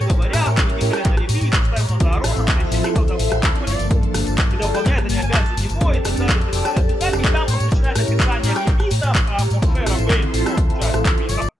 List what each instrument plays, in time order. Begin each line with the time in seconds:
Already playing: string machine G4 C#5 A#5
0.09 fingered electric bass A1, analog polysynth C#4 E4 G4 A#4, kick, closed hi-hat, tambourine
0.22 muted fingered electric bass stroke, closed hi-hat
0.33 fingered electric bass A2, cross-stick, open hi-hat, tambourine
0.46 fingered electric bass A2, closed hi-hat, tambourine
0.57 fingered electric bass A1, kick, clap, closed hi-hat
0.70 closed hi-hat
0.81 fingered electric bass A2, analog polysynth C#4 E4 G4 A#4, open hi-hat, tambourine
0.93 trumpet section G5, cross-stick, closed hi-hat, tambourine
1.05 fingered electric bass A1, kick, clap, closed hi-hat, tambourine
1.17 muted fingered electric bass stroke, cross-stick, closed hi-hat
1.29 fingered electric bass A2, open hi-hat, tambourine
1.41 fingered electric bass A2, closed hi-hat, tambourine
1.53 fingered electric bass A1, kick, clap, closed hi-hat
1.65 closed hi-hat
1.76 fingered electric bass A2, open hi-hat, tambourine
1.89 fingered electric bass A2, closed hi-hat, tambourine
2.00 fingered electric bass D2, string machine F3 E5 C6, analog polysynth C4 E4 F4 A4, kick, closed hi-hat, tambourine
2.13 closed hi-hat
2.24 fingered electric bass A1, cross-stick, open hi-hat, tambourine
2.36 fingered electric bass A1, closed hi-hat, tambourine
2.48 fingered electric bass D2, kick, clap, closed hi-hat
2.60 closed hi-hat
2.71 fingered electric bass A1, analog polysynth C4 E4 F4 A4, open hi-hat, tambourine
2.84 cross-stick, closed hi-hat, tambourine
2.96 fingered electric bass D2, kick, closed hi-hat, tambourine
3.08 muted fingered electric bass stroke, closed hi-hat
3.19 fingered electric bass A1, open hi-hat, tambourine
3.31 fingered electric bass A1, cross-stick, closed hi-hat, tambourine
3.43 fingered electric bass D2, kick, clap, closed hi-hat, tambourine
3.55 closed hi-hat
3.67 fingered electric bass G1, string machine A#3 A5, trumpet section D5, open hi-hat, tambourine
3.79 fingered electric bass G1, closed hi-hat, tambourine
3.90 fingered electric bass G2, analog polysynth A#3 D4 F4 A4, kick, closed hi-hat
4.03 muted fingered electric bass stroke, closed hi-hat
4.14 fingered electric bass G1, cross-stick, open hi-hat, tambourine
4.27 fingered electric bass G1, closed hi-hat, tambourine
4.38 fingered electric bass G2, kick, clap, closed hi-hat
4.51 closed hi-hat
4.62 fingered electric bass G1, analog polysynth A#3 D4 F4 A4, open hi-hat, tambourine
4.74 trumpet section G5, cross-stick, closed hi-hat, tambourine
4.86 fingered electric bass G2, kick, clap, closed hi-hat, tambourine
4.98 muted fingered electric bass stroke, cross-stick, closed hi-hat
5.09 fingered electric bass G1, trumpet section A5, open hi-hat, tambourine
5.22 fingered electric bass G1, trumpet section A5, closed hi-hat, tambourine
5.33 fingered electric bass G2, kick, clap, closed hi-hat, tambourine
5.46 closed hi-hat
5.57 fingered electric bass G1, open hi-hat, tambourine
5.69 fingered electric bass G1, closed hi-hat, tambourine
5.80 fingered electric bass F2, analog polysynth C4 D4 G4 A4, string machine G4 D5, kick, closed hi-hat, tambourine
5.94 closed hi-hat
6.05 fingered electric bass F1, cross-stick, open hi-hat, tambourine
6.17 fingered electric bass F1, closed hi-hat, tambourine
6.28 fingered electric bass F2, kick, clap, closed hi-hat, tambourine
6.41 closed hi-hat
6.52 fingered electric bass F1, analog polysynth C4 D4 G4 A4, open hi-hat, tambourine
6.65 cross-stick, closed hi-hat, tambourine
6.76 fingered electric bass F2, kick, closed hi-hat, tambourine
6.89 muted fingered electric bass stroke, closed hi-hat
7.00 fingered electric bass F1, open hi-hat, tambourine
7.13 fingered electric bass F1, cross-stick, closed hi-hat, tambourine
7.23 fingered electric bass F2, kick, clap, closed hi-hat, tambourine
7.37 closed hi-hat
7.48 fingered electric bass A2, string machine C#5 A#5, trumpet section C#5, open hi-hat, tambourine
7.60 fingered electric bass A2, closed hi-hat, tambourine
7.71 fingered electric bass A1, analog polysynth C#4 E4 G4 A#4, kick, closed hi-hat, tambourine
7.84 muted fingered electric bass stroke, closed hi-hat
7.95 fingered electric bass A2, cross-stick, open hi-hat, tambourine
8.08 fingered electric bass A2, closed hi-hat, tambourine
8.19 fingered electric bass A1, kick, clap, closed hi-hat, tambourine
8.32 closed hi-hat
8.43 fingered electric bass A2, analog polysynth C#4 E4 G4 A#4, open hi-hat, tambourine
8.56 trumpet section G5, cross-stick, closed hi-hat, tambourine
8.67 fingered electric bass A1, kick, clap, closed hi-hat, tambourine
8.80 muted fingered electric bass stroke, cross-stick, closed hi-hat
8.91 fingered electric bass A2, open hi-hat, tambourine
9.03 fingered electric bass A2, closed hi-hat, tambourine
9.15 fingered electric bass A1, kick, clap, closed hi-hat, tambourine
9.27 closed hi-hat
9.38 fingered electric bass A2, open hi-hat, tambourine
9.50 fingered electric bass A2, closed hi-hat, tambourine
9.61 fingered electric bass D2, string machine F3 E5 C6, analog polysynth C4 E4 F4 A4, kick, closed hi-hat, tambourine
9.75 closed hi-hat
9.86 fingered electric bass A1, cross-stick, open hi-hat, tambourine
9.98 fingered electric bass A1, closed hi-hat, tambourine
10.10 fingered electric bass D2, kick, clap, closed hi-hat
10.22 closed hi-hat
10.33 fingered electric bass A1, analog polysynth C4 E4 F4 A4, open hi-hat, tambourine
10.46 cross-stick, closed hi-hat, tambourine
10.57 fingered electric bass D2, kick, closed hi-hat
10.70 muted fingered electric bass stroke, closed hi-hat
10.81 fingered electric bass A1, open hi-hat, tambourine
10.93 fingered electric bass A1, cross-stick, closed hi-hat, tambourine
11.05 fingered electric bass D2, kick, clap, closed hi-hat, tambourine
11.18 closed hi-hat
11.29 fingered electric bass G1, string machine A#3 A5, trumpet section D5, open hi-hat, tambourine
11.42 fingered electric bass G1, closed hi-hat, tambourine